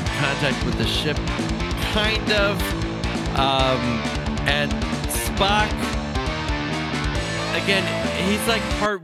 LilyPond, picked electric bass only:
\new Staff \with { instrumentName = "Picked electric bass" } { \clef bass \time 4/4 \key a \phrygian \tempo 4 = 135 a,,4~ a,,16 a,,16 a,,16 a,,16 a,,8 a,,16 bes,,16 a,,16 a,,16 f,16 a,,16 | a,,16 a,,16 bes,,16 a,,16 a,,16 a,,8 g,16 a,,16 a,,8 bes,,16 a,,16 a,,16 a,,16 r16 | d,4~ d,16 d,16 d,16 d,16 d,8 d,16 dis,16 d,16 d,16 bes,16 d,16 | d,16 d,16 dis,16 d,16 d,16 d,8 c16 dis,8 d,8 dis,8 d,8 |
a,,8 a,,8 a,,8 a,,8 e,4 c,8 d,8 | }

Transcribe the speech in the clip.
contact with the ship kind of. Um and spock again he's like part